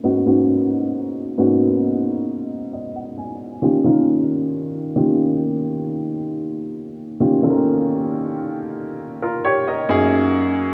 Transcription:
\new Staff \with { instrumentName = "Grand piano" } { \time 4/4 \key dis \minor \tempo 4 = 67 << { r2. dis''16 fis''16 gis''8 | r1 | r2 r16 <eis' ais'>16 <g' cis''>16 <ais' dis''>8 r8. | } \\ { <gis, ais b cis' dis' fis'>16 <gis, ais b cis' dis' fis'>8. r8 <gis, ais b cis' dis' fis'>4~ <gis, ais b cis' dis' fis'>16 r4 r16 | <dis ais cis' eis' g'>16 <dis ais cis' eis' ais'>8. r8 <dis ais cis' eis' g'>4~ <dis ais cis' eis' g'>16 r4 r16 | <dis ais cis' eis' g'>16 <dis ais cis' eis' a' ais'>8. r2 <fis, ais cis' dis' gis'>8. r16 | } >> }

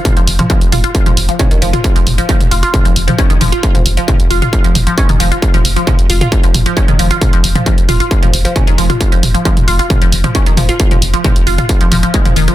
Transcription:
<<
  \new Staff \with { instrumentName = "Synth arpeggio sound" } { \clef bass \time 4/4 \key c \phrygian \tempo 4 = 134 r16 f16 r16 f16 f16 r16 f'16 f'16 r16 f16 r16 f16 des'16 ees16 f16 f'16 | r16 f16 r16 f16 f16 r16 f'16 f'16 r16 f16 r16 f16 des'16 ees16 f16 f'16 | r16 f16 r16 f16 f16 r16 f'16 f'16 r16 f16 r16 f16 des'16 ees16 f16 f'16 | r16 f16 r16 f16 f16 r16 f'16 f'16 r16 f16 r16 f16 des'16 ees16 f16 f'16 |
r16 f16 r16 f16 f16 r16 f'16 f'16 r16 f16 r16 f16 des'16 ees16 f16 f'16 | r16 f16 r16 f16 f16 r16 f'16 f'16 r16 f16 r16 f16 des'16 ees16 f16 f'16 | r16 f16 r16 f16 f16 r16 f'16 f'16 r16 f16 f16 f16 aes16 f16 ees16 f16 | }
  \new Staff \with { instrumentName = "Sub bass" } { \clef bass \time 4/4 \key c \phrygian r16 f,,16 f,,16 r8 f,,16 f,,16 r8 f,,16 f,,16 r8 f,,16 f,,16 r16 | r16 f,,16 f,,16 r8 f,,16 f,,16 r8 f,,16 f,,16 r8 f,,16 f,,16 r16 | r16 f,,16 f,,16 r8 f,,16 f,,16 r8 f,,16 f,,16 r8 f,,16 f,,16 r16 | r16 f,,16 f,,16 r8 f,,16 f,,16 r8 f,,16 f,,16 r8 f,,16 f,,16 r16 |
r16 f,,16 f,,16 r8 f,,16 f,,16 r8 f,,16 f,,16 r8 f,,16 f,,16 r16 | r16 f,,16 f,,16 r8 f,,16 f,,16 r8 f,,16 f,,16 r8 f,,16 f,,16 r16 | r16 f,,16 f,,16 r8 f,,16 f,,16 r8 f,,16 f,,16 r8 f,,16 f,,16 r16 | }
  \new DrumStaff \with { instrumentName = "Drums" } \drummode { \time 4/4 <hh bd toml>16 hh16 hho16 <hh toml>16 <hh bd>16 hh16 <hho toml>16 hh16 <hh bd>16 <hh toml>16 hho16 hh16 <hh bd toml>16 hh16 hho16 <hh toml>16 | <hh bd>16 hh16 <hho toml>16 hh16 <hh bd>16 <hh toml>16 hho16 hh16 <hh bd toml>16 hh16 hho16 <hh toml>16 <hh bd>16 hh16 <hho toml>16 hh16 | <hh bd>16 <hh toml>16 hho16 hh16 <hh bd toml>16 hh16 hho16 <hh toml>16 <hh bd>16 hh16 <hho toml>16 hh16 <hh bd>16 <hh toml>16 hho16 hh16 | <hh bd>16 <hh toml>16 hho16 hh16 <hh bd toml>16 hh16 hho16 <hh toml>16 <hh bd>16 hh16 <hho toml>16 hh16 <hh bd>16 <hh toml>16 hho16 hh16 |
<hh bd toml>16 hh16 hho16 <hh toml>16 <hh bd>16 hh16 <hho toml>16 hh16 <hh bd>16 <hh toml>16 hho16 hh16 <hh bd toml>16 hh16 hho16 <hh toml>16 | <hh bd>16 hh16 <hho toml>16 hh16 <hh bd>16 <hh toml>16 hho16 hh16 <hh bd toml>16 hh16 hho16 <hh toml>16 <hh bd>16 hh16 <hho toml>16 hh16 | <hh bd>16 <hh toml>16 hho16 hh16 <hh bd toml>16 hh16 hho16 <hh toml>16 <hh bd>16 hh16 <hho toml>16 hh16 <hh bd>16 <hh toml>16 hho16 hh16 | }
>>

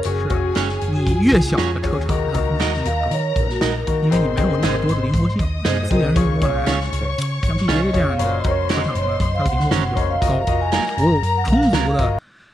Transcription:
<<
  \new Staff \with { instrumentName = "String section" } { \time 4/4 \key ges \lydian \tempo 4 = 118 <aes' aes''>1 | <bes' bes''>1 | <c'' c'''>2~ <c'' c'''>8 <ees'' ees'''>4. | <des'' des'''>1 |
<c'' c'''>1 | <bes' bes''>1 | }
  \new Staff \with { instrumentName = "Vibraphone" } { \time 4/4 \key ges \lydian aes'8 ges'16 aes'16 r8. ges'16 f'8. f'8. aes'8~ | aes'8 r4 f''16 ees''16 des''8 bes'16 ges'16 bes'4~ | bes'4. r4. c''8 bes'16 aes'16~ | aes'8 des''16 f''8 r4. r16 ees''8 des''16 f''16~ |
f''16 ees''16 des''8 ees''8 des''16 ees''8 f''16 ges''4 ees''16 f''16~ | f''8. aes''8. bes''8. ges''16 f''4. | }
  \new Staff \with { instrumentName = "Clean electric guitar" } { \time 4/4 \key ges \lydian r4 <des' ges' aes' des''>8 r4. <des' ges' aes' des''>8 r8 | r4 <ees' ges' bes' ees''>8 r4. <ees' ges' bes' ees''>8 r8 | r4 <ees' aes' c'' ees''>8 r4. <ees' aes' c'' ees''>8 r8 | r4 <des' f' aes' des''>8 r4. <des' f' aes' des''>8 r8 |
r4 <des' ges' bes' des''>8 r4. <des' ges' bes' des''>8 r8 | r4 <ges bes f' bes'>8 r4. <ges bes f' bes'>8 r8 | }
  \new Staff \with { instrumentName = "Grand piano" } { \time 4/4 \key ges \lydian <des' ges' aes' des''>8 <des' ges' aes' des''>4. r4. <des' ges' aes' des''>8 | <bes ees' ges' bes'>8 <bes ees' ges' bes'>4. r4. <bes ees' ges' bes'>8 | <c' ees' aes' c''>8 <c' ees' aes' c''>4. r4. <c' ees' aes' c''>8 | <des' f' aes' des''>8 <des' f' aes' des''>4. r4. <des' f' aes' des''>8 |
<des' ges' bes' des''>8 <des' ges' bes' c'' des''>4. r4. <des' ges' bes' des''>8 | <f' ges' bes' ees''>8 <f' ges' bes' ees''>4. r4. <f' ges' bes' ees''>8 | }
  \new Staff \with { instrumentName = "Grand piano" } { \clef bass \time 4/4 \key ges \lydian r1 | ees4. r2 r8 | aes,4. r2 r8 | des4. r2 r8 |
r1 | r1 | }
  \new Staff \with { instrumentName = "Picked electric bass" } { \clef bass \time 4/4 \key ges \lydian ges,,8 f,,8 ges,,8 ges,,8 ges,8 des,8 f,8. ees,16 | ees,8 des,8 ees,8 ees,8 ees8 bes,,8 bes,,8 ees8 | aes,,8 ges,,8 aes,,8 aes,,8 aes,8 ees,8 ges,8 c,8 | des,8 c,8 des,8 des,8 des8 aes,,8 c,8 f,,8 |
ges,,8 f,,4 ges,,8 ges,8 des,8 ges,,8 f,,8 | ges,,8 f,,8. r16 ges,,16 ges,,16 ges,8 bes,,8 des,8 g,,8 | }
  \new DrumStaff \with { instrumentName = "Drums" } \drummode { \time 4/4 hh8 <hh bd>8 <hh sn>16 sn16 hh8 <hh bd>8 <hh bd>16 sn16 <hh sn>8 <hho bd>8 | <hh bd>8 <hh bd>8 <hh sn>16 sn16 hh8 hh8 <hh bd>16 sn16 <hh sn>8 <hh bd>8 | hh8 <hh bd>8 <hh sn>8 hh8 <hh bd>8 <hh bd>8 <hh sn>8 <hh bd>8 | <hh bd>8 <hh bd>8 <hh sn>16 sn16 hh8 hh8 <hh bd>16 sn16 <hh sn>8 <hh bd>8 |
hh8 <hh bd>8 <hh sn>16 sn16 hh8 <hh bd>8 <hh bd>16 sn16 <hh sn>8 <hh bd>8 | <hh bd>8 <hh bd>8 <hh sn>16 sn16 hh8 hh8 <hh bd>16 sn16 <hh sn>8 <hh bd>8 | }
>>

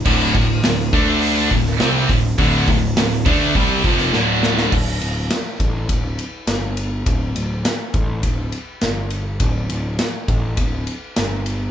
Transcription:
<<
  \new Staff \with { instrumentName = "Distorted electric guitar" } { \clef bass \time 4/4 \key d \minor \tempo 4 = 102 <d, a, d>8 <d, a,>8 <d, a,>8 <d a d'>4 <d, a,>8 <c g c'>8 <d, a,>8 | <d, a, d>8 <d, a,>8 <d, a,>8 <d a d'>8 <c g c'>8 <f, c f>8 <d, a, d>4 | r1 | r1 |
r1 | }
  \new Staff \with { instrumentName = "Distorted electric guitar" } { \clef bass \time 4/4 \key d \minor <d, a, d>8 <d, a,>8 <d, a,>8 <d a d'>4 <d, a,>8 <c g c'>8 <d, a,>8 | <d, a, d>8 <d, a,>8 <d, a,>8 <d a d'>8 <c g c'>8 <f, c f>8 <d, a, d>4 | r1 | r1 |
r1 | }
  \new Staff \with { instrumentName = "Overdriven electric guitar" } { \clef bass \time 4/4 \key d \minor <d, a, d>8 <d, a,>8 <d, a,>8 <d a d'>4 <d, a,>8 <c g c'>8 <d, a,>8 | <d, a, d>8 <d, a,>8 <d, a,>8 <d a d'>8 <c g c'>8 <f, c f>8 <d, a, d>4 | r1 | r1 |
r1 | }
  \new Staff \with { instrumentName = "Picked electric bass" } { \clef bass \time 4/4 \key d \minor d,,8 d,,8 d,,8 d,4 d,,8 c,8 d,,8 | d,,8 d,,8 d,,8 d,8 c,8 f,,8 d,,4 | d,,8 d,,8 r8 a,,8 d,,8 r8 g,,4 | d,,8 d,,8 r8 a,,8 d,,8 r8 g,,4 |
d,,8 d,,8 r8 a,,8 d,,8 r8 g,,4 | }
  \new DrumStaff \with { instrumentName = "Drums" } \drummode { \time 4/4 <cymc bd>8 <hho bd>8 <hho sn>8 <hho bd>8 hho8 <hho bd>16 sn16 <hho sn>8 <hho bd>8 | <hho bd>8 <hho bd>8 <hho sn>8 <hho bd>8 <hho bd>8 <hho bd>16 sn16 sn8 sn16 sn16 | <cymc bd>8 cymr8 <cymr sn>8 <bd cymr>8 <bd cymr>8 cymr8 <cymr sn>8 cymr8 | <bd cymr>8 cymr8 <cymr sn>8 <bd cymr>8 <bd cymr>8 cymr8 <cymr sn>8 cymr8 |
<bd cymr>8 cymr8 <cymr sn>8 <bd cymr>8 <bd cymr>8 cymr8 <cymr sn>8 cymr8 | }
>>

